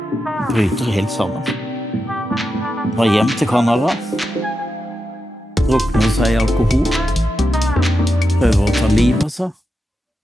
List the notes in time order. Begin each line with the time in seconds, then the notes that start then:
Already playing: D4 F4 E5 C6
0.11 C3 A#3 C4 D4 D#4 G4 A#4 D5 G5
0.16 D#4
0.26 D#4
0.31 A#5
0.45 A#3 C4 D4 D#4 G4 D5
0.57 clap
0.72 A#3 C4 D4 D#4 G4
1.48 A#3 C4 D4 D#4 G4, clap
1.71 A3 E4 B4
1.86 A4
1.93 G3 A3 B3 C4 E4 B5
2.08 G4 G5
2.31 G3 A3 B3 C4 D4 E4
2.39 D4, clap
2.53 G3 A3 B3 C4 E4
2.61 D4
2.76 D4
2.84 G3 A3 B3 C4 E4
3.07 G4
3.21 G3 A3 B3 C4 E4
3.30 clap
3.52 F3 G#3 D#4 F5
3.64 G#3 F5
3.75 D#4 F4 G4 G#4 C5
3.88 F5, clap
4.12 D#4 F4 G4 G#4 C5
4.21 clap
4.35 D#4 F4 G4 G#4 C5
4.43 G#5
4.58 G#5
5.57 D1 F3 C4 D4 E4 F4 A4 C5 E5, kick, closed hi-hat
5.71 C5, closed hi-hat
5.80 open hi-hat
5.87 E5 C6
5.94 G1 C4 D4 E4 F4 G4 A4, cross-stick
6.02 G4, clap
6.17 C4 D4 E4 F4 A4
6.25 open hi-hat
6.40 closed hi-hat, claves
6.48 C4 D4 E4 F4 A4, closed hi-hat
6.62 D1
6.71 D1, kick, open hi-hat, claves
6.85 C4 D4 E4 F4 A4, closed hi-hat
6.93 F4, clap
7.08 A1, cross-stick, closed hi-hat
7.16 A1, open hi-hat
7.39 C2 A#3 C4 D4 D#4 G4 A#4 D5, closed hi-hat
7.43 D5
7.53 D#4, closed hi-hat
7.62 open hi-hat
7.76 F2 A#3 C4 D4 D#4 G4 A#5, cross-stick
7.84 clap
7.99 A#3 C4 D4 D#4 G4
8.07 open hi-hat
8.22 closed hi-hat, claves
8.30 closed hi-hat
8.44 C2
8.53 C2, kick, open hi-hat
8.67 A#3 C4 D4 D#4 G4, closed hi-hat, claves
8.75 A#3 C4 D4 D#4 G4, clap
8.90 G1, cross-stick, closed hi-hat
8.98 A1 G3 A3 B3 C4 E4 B4, open hi-hat
9.09 G3 A3 B3 C4 E4 B5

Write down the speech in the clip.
bryter helt sammen. Drar hjem til Canada, drukner seg i alkohol, prøver å ta livet av seg